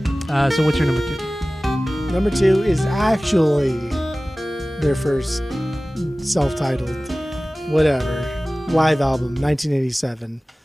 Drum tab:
RD |xxxxxxx|xxxxxxx|-------|-------|
HH |-------|-------|xxxxxxx|xxxxxxx|
SD |---o-o-|-o-o---|---o---|---o---|
BD |o---o--|oo----o|o---o--|o---o--|

RD |-------|-------|
HH |xxxxxxx|xxxxxxx|
SD |-o-o---|---o---|
BD |o---o--|oo----o|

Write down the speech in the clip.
Uh, so what's your number 2? Number two is actually their first self-titled, whatever live album, 1987,